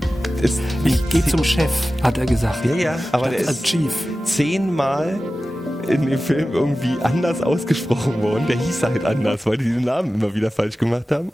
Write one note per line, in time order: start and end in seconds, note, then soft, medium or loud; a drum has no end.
0.00 0.89 C2 loud
0.00 2.92 C3 medium
0.00 2.92 G3 medium
0.00 2.91 A#3 medium
0.00 2.92 A#3 medium
0.00 2.91 F4 medium
0.00 1.38 F4 medium
0.00 0.91 C5 medium
0.00 2.92 C5 medium
0.00 0.24 C5 medium
0.00 0.70 F5 loud
0.00 kick loud
0.00 cross-stick loud
0.00 closed hi-hat medium
0.24 1.60 C4 medium
0.24 1.11 A4 medium
0.24 finger snap loud
0.24 closed hi-hat medium
0.47 1.83 A#3 medium
0.47 closed hi-hat medium
0.70 closed hi-hat medium
0.92 1.14 C2 loud
0.92 2.28 C5 medium
0.92 kick loud
0.92 closed hi-hat medium
1.15 2.24 C2 loud
1.15 2.50 F5 loud
1.15 kick loud
1.15 closed hi-hat medium
1.38 1.59 A#4 medium
1.38 closed hi-hat medium
1.60 2.95 A#4 medium
1.60 2.03 C5 medium
1.60 closed hi-hat medium
1.83 2.96 F4 medium
1.83 closed hi-hat medium
2.05 2.96 C4 medium
2.05 2.26 D5 medium
2.05 finger snap loud
2.05 closed hi-hat medium
2.27 2.50 C2 loud
2.27 2.95 A#3 medium
2.27 2.49 E5 medium
2.27 kick loud
2.27 closed hi-hat medium
2.50 2.72 D5 medium
2.73 2.94 C5 medium
2.73 2.96 C5 medium
2.95 9.34 F3 medium
2.95 4.74 G3 medium
2.95 4.74 A3 medium
2.95 4.74 E4 medium
2.95 9.34 F4 medium
2.95 6.53 G4 medium
2.95 6.53 A4 medium
2.95 3.59 D5 medium
2.95 4.74 E5 medium
2.95 4.31 G5 loud
3.40 4.76 A4 medium
3.63 4.76 G4 medium
3.63 3.84 C5 medium
3.85 4.76 E4 medium
3.85 4.72 A4 medium
4.08 4.76 A3 medium
4.54 4.76 E5 medium
4.76 9.34 A#3 medium
4.76 9.34 C4 medium
4.76 6.55 G4 medium
4.76 6.55 A4 medium
4.76 9.34 C5 medium
4.76 6.11 C5 loud
4.98 5.20 A#4 medium
5.21 6.57 A4 medium
5.21 5.64 C5 medium
5.44 6.56 F4 medium
5.66 6.57 C4 medium
5.66 5.88 D5 medium
5.88 6.56 A#3 medium
5.88 6.10 E5 medium
6.11 6.33 D5 medium
6.34 6.56 A#4 medium
6.34 6.55 C5 medium
6.56 9.34 G4 medium
6.56 7.20 D5 medium
6.56 7.92 F5 loud
7.01 8.13 C5 medium
7.24 8.59 F4 medium
7.24 7.45 C5 medium
7.46 8.82 C4 medium
7.46 8.33 A4 medium
7.69 9.05 A#3 medium
8.14 9.34 C5 medium
8.37 9.34 F5 loud
8.60 8.81 A#4 medium
8.82 9.34 A#4 medium
8.82 9.25 C5 medium
9.05 9.34 F4 medium
9.27 9.34 C4 medium
9.27 9.34 D5 medium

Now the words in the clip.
ist Ich gehe zum Chef, hat er gesagt. ja, ja, aber der Statt als ist Chief. zehnmal in dem Film irgendwie anders ausgesprochen worden. Der hieß halt anders, weil die den Namen immer wieder falsch gemacht haben.